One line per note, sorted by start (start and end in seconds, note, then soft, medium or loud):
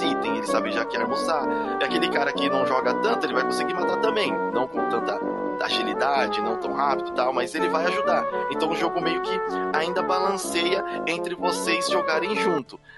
0.00 0.26 C#2 medium
0.00 0.10 E3 medium
0.00 0.12 C#4 medium
0.00 0.26 G4 medium
0.24 0.34 E3 medium
0.24 0.34 C#4 medium
0.24 0.37 A#4 medium
0.35 0.47 B4 medium
0.47 0.73 G2 medium
0.47 0.57 E3 medium
0.47 0.58 C#4 medium
0.47 0.59 C#5 loud
0.60 0.68 D5 medium
0.66 0.72 E5 medium
0.70 0.81 E3 medium
0.70 0.82 C#4 medium
0.70 0.86 D5 medium
0.84 0.95 A#4 medium
0.94 1.20 G1 medium
0.94 1.05 D3 medium
0.94 1.05 B3 medium
0.94 1.07 B4 loud
1.08 1.33 C#5 medium
1.18 1.28 D3 medium
1.18 1.28 B3 medium
1.31 1.43 B4 medium
1.40 1.67 D2 medium
1.40 1.52 D3 medium
1.40 1.50 B3 medium
1.40 1.66 A#4 loud
1.65 1.76 D3 medium
1.65 1.74 B3 soft
1.65 1.91 G4 medium
1.88 2.15 B1 medium
1.88 1.98 D3 medium
1.88 1.98 B3 medium
1.88 2.14 F#4 medium
2.12 2.22 D3 medium
2.12 2.22 B3 medium
2.12 2.27 A#4 medium
2.25 2.38 B4 medium
2.35 2.61 F#2 loud
2.35 2.46 D3 medium
2.35 2.45 B3 medium
2.35 2.50 C#5 medium
2.48 2.73 D5 loud
2.58 2.68 D3 medium
2.58 2.70 B3 medium
2.71 2.85 A#4 medium
2.81 3.08 B1 loud
2.81 2.94 D3 medium
2.81 2.92 B3 medium
2.81 3.09 B4 medium
3.07 3.17 D3 medium
3.07 3.16 B3 medium
3.07 3.22 G4 medium
3.20 3.32 F#4 medium
3.30 3.57 B1 loud
3.30 3.40 D3 medium
3.30 3.40 B3 medium
3.30 3.76 F#4 medium
3.55 3.65 D3 medium
3.55 3.64 B3 medium
3.77 4.04 C#2 loud
3.77 3.90 E3 medium
3.77 3.88 C#4 medium
3.77 4.06 A#4 loud
4.02 4.13 E3 medium
4.02 4.11 C#4 medium
4.02 4.18 B4 medium
4.17 4.28 C#5 medium
4.25 4.51 F#2 loud
4.25 4.36 E3 medium
4.25 4.36 C#4 medium
4.25 4.50 A#4 medium
4.51 4.61 E3 medium
4.51 4.60 C#4 medium
4.51 4.62 B4 medium
4.73 5.00 B1 medium
4.73 4.85 F#3 medium
4.73 4.82 D4 medium
4.73 5.02 G4 loud
4.98 5.07 F#3 medium
4.98 5.08 D4 medium
4.98 5.15 F#4 medium
5.13 5.25 A#4 medium
5.20 5.47 G1 loud
5.20 5.31 F#3 medium
5.20 5.31 D4 medium
5.20 5.69 B4 medium
5.44 5.55 F#3 medium
5.44 5.54 D4 soft
5.68 5.94 F#1 loud
5.68 5.95 F#4 medium
5.92 6.04 F#3 soft
5.92 6.02 A3 medium
5.92 6.07 A4 medium
6.05 6.16 B4 medium
6.16 6.29 G#2 medium
6.16 6.29 A4 medium
6.28 6.51 G#4 medium
6.42 6.51 F#3 medium
6.42 6.51 A3 medium
6.50 6.62 F#4 medium
6.61 6.89 C#2 medium
6.61 7.34 F4 medium
6.88 6.98 F3 medium
6.88 6.97 G#3 medium
7.11 7.24 G#1 medium
7.34 7.44 F3 medium
7.34 7.44 G#3 medium
7.57 7.83 F#2 medium
7.57 7.74 A4 loud
7.73 7.84 B4 medium
7.82 7.94 F#3 medium
7.82 7.92 A3 medium
7.82 8.06 C#5 loud
8.05 8.18 D#2 medium
8.05 8.21 D5 loud
8.19 8.30 C#5 loud
8.31 8.41 F#3 medium
8.31 8.41 A3 medium
8.31 8.53 B4 medium
8.51 8.78 D2 medium
8.51 8.68 A4 medium
8.66 8.81 G#4 medium
8.78 8.88 F#3 medium
8.78 8.88 A3 medium
8.78 9.00 F#4 medium
9.00 9.13 F2 medium
9.00 9.27 F#4 medium
9.24 9.35 F#3 soft
9.24 9.34 A3 soft
9.24 9.51 A4 medium
9.48 9.75 F#2 medium
9.48 9.73 F#4 medium
9.72 9.83 F#3 medium
9.72 9.82 A3 soft
9.72 9.79 A4 medium
9.85 9.98 B4 medium
9.96 10.09 D2 medium
9.96 10.09 A4 loud
10.07 10.35 G#4 medium
10.21 10.30 F#3 medium
10.21 10.30 A3 soft
10.33 10.42 F#4 medium
10.43 10.69 C#2 medium
10.43 11.11 F4 medium
10.67 10.77 F3 medium
10.67 10.77 G#3 medium
10.91 11.04 G#1 medium
11.15 11.25 F3 medium
11.15 11.24 G#3 medium
11.38 11.64 F#2 medium
11.42 11.57 A4 medium
11.55 11.66 B4 medium
11.64 11.73 F#3 medium
11.64 11.73 A3 medium
11.64 11.87 C#5 loud
11.87 12.00 C#2 medium
11.87 12.03 D5 loud
12.02 12.13 C#5 loud
12.10 12.21 F#3 medium
12.10 12.19 A3 medium
12.10 12.23 B4 medium
12.24 12.34 A4 medium
12.32 12.59 F#2 medium
12.32 12.59 A4 loud